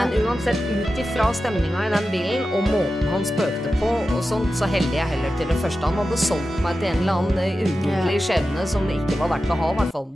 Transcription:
Already playing: E2 E3 G#3 B3 E4 F#4 B4
0.16 C#2 F#3 C#5, kick
0.50 G#3 B3 E4 D5, snare, open hi-hat
0.55 F#4
0.85 C#2 B3 E5, kick
1.16 B4
1.21 F#2 C#3 F#3 A3 C#4 C#5, kick, open hi-hat
1.25 A3 C#4 F#4
1.56 F#2 F#4 C#5, kick
1.60 F#3 A3 C#4
1.94 F#3 A3 C#4 F#4 E5, snare, open hi-hat
2.30 F#3 A3 C#4 F#4 F#5
2.66 D2 D3 E3 A3 D4 E4 F#4 D5, kick, open hi-hat
3.02 A1 D3, kick
3.38 E3 A3 D4 F#4, snare, open hi-hat
3.73 D2 E4 F#5, kick
3.91 E5
4.07 B1 B2 E3 B3 E4 F#4 C#5, kick, open hi-hat
4.25 B4
4.44 B1 E3 B3 E4 F#4, kick
4.80 E3 B3 E4 F#4, snare, open hi-hat
5.01 A4
5.16 B3 E4 F#4
5.34 G#4
5.50 E2 E3 G#3 B3 E4 F#4, kick, open hi-hat
5.87 C#2 F#3 E4, kick
6.22 G#3 B3 E4 F#4, snare, open hi-hat
6.58 F2 B3, kick
6.93 F#2 C#3 F#3 A3 C#4 F#4, kick, open hi-hat
7.30 F#2 F#3 A3 C#4 F#4, kick
7.65 F#3 A3 C#4 F#4, snare, open hi-hat
8.01 F#3 A3 C#4 F#4
8.37 D2 D3 E3 A3 D4 E4 F#4, kick, open hi-hat
8.73 A1 D3, kick
9.08 E3 A3 D4 F#4, snare, open hi-hat
9.44 D2 E4, kick, snare
9.79 B1 B2 E3 B3 E4 F#4, kick, open hi-hat

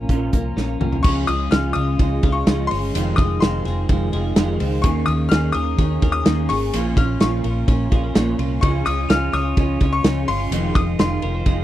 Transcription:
Already playing: A#2 A#3 C#4 F5
0.09 A#1 A#2 F3 C#4 F4 A#4, kick, closed hi-hat
0.33 C2 A#3 C#4 F4 A#4, kick, closed hi-hat
0.56 A#1 F3 C#4 F4 A#4, snare
0.80 C2 A#3 C#4 F4 A#4, mid tom
0.93 floor tom
1.03 C#2 C#3 F3 G#3 C#4 F4 C#6, kick, crash
1.27 C#2 G#3 C#4 F4 D#6, ride
1.51 C#2 C#3 F3 G#3 C#4 F4 F6, snare, ride
1.73 C#2 C#4 F4 D#6, ride
1.78 G#3
1.99 C#2 F3 G#3 C#4 F4, kick, ride
2.23 C#2 G#3 C#4 F4, kick, ride
2.32 C#6
2.47 C#2 C#3 F3 G#3 C#4 F4, snare, ride
2.67 F4 C6, open hi-hat, ride
2.71 G1 G#3 C#4
2.94 F1 F2 C3 D#3 G#3 C4 F4, hi-hat pedal, ride
3.16 F1 G#3 C4 F4 D#6, kick, ride
3.21 D#3
3.40 F1 F2 C3 D#3 G#3 C4 F4 C6, snare, ride
3.65 F1 D#3 G#3 C4 F4 G#4, snare, ride
3.89 F1 D#3 G#3 C4 F4, kick, ride
4.13 F1 D#3 G#3 C4 F4 G#4, ride
4.36 F1 F2 C3 D#3 G#3 C4 F4, snare, ride
4.59 C#2 D#3 G#3 C4 F4, open hi-hat, ride
4.82 D#2 D#3 A#3 C#4 G#4 C#6, kick, hi-hat pedal, ride
5.06 D#2 C#4 G#4 D#6, ride
5.10 A#3
5.29 D#2 D#3 A#3 C#4 G#4 F6, snare, ride
5.52 D#2 C#4 G#4 A#4 D#6, ride
5.57 A#3
5.78 D#2 D#3 A#3 C#4 G#4, kick, ride
6.01 D#2 A#3 C#4 G#4 A#4, kick, ride
6.12 D#6
6.25 D#2 D#3 A#3 C#4 G#4, snare, ride
6.49 G#1 A#3 C#4 G#4 C#6, open hi-hat, ride
6.73 A#1 A#2 F3 A#3 C#4 F4, hi-hat pedal, ride
6.97 A#1 A#3 C#4 F4 F6, kick, ride
7.20 A#1 A#2 F3 A#3 C#4 F4 C#6, snare, ride
7.44 A#1 A#3 C#4 F4 A#4, ride
7.66 A#1 F3 A#3 C#4 F4, kick, ride
7.90 A#1 A#3 C#4 F4 G#4, kick, ride
8.04 A#4
8.14 A#1 A#2 F3 A#3 C#4 F4, snare, ride
8.38 C2 A#3 C#4 F4, ride
8.61 C#2 C#3 F3 G#3 C#4 F4 C#6 C#7, kick, ride
8.84 C#2 G#3 C#4 F4 D#6 D#7, ride
9.09 C#2 C#3 F3 G#3 C#4 F4 F6 F7, snare, ride
9.32 C#2 G#3 C#4 F4 C#5 D#6 D#7, snare, ride
9.56 C#2 F3 G#3 C#4 F4, kick, ride
9.80 C#2 G#3 C#4 F4 C#5, kick, ride
9.93 C#6 C#7
10.04 C#2 C#3 F3 G#3 C#4 F4, snare, ride
10.27 G1 G#3 C#4 F4 C6 C7, open hi-hat, ride
10.51 F1 F2 C3 D#3 F3 G#3 C4 F4, hi-hat pedal, ride
10.75 F1 D#3 G#3 C4 D#4 F4 D#6 D#7, kick, ride
10.98 F1 F2 C3 D#3 G#3 C4 F4 C6 C7, snare, ride
11.22 F1 D#3 G#3 C4 F4 A#4, ride
11.35 C5
11.46 F1 D#3 G#3 C4 D#4 F4, kick, ride

